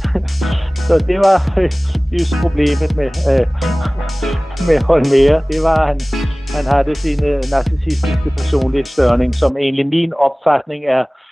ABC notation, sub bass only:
X:1
M:4/4
L:1/16
Q:"Swing 16ths" 1/4=126
K:C#m
V:1 name="Sub bass" clef=bass
C,,8 z3 C,,4- C,, | C,,8 z2 C,,6 | F,,,8 z3 F,,,4- F,,, | F,,,8 z2 F,,,6 |
C,,8 z3 C,,4- C,, |]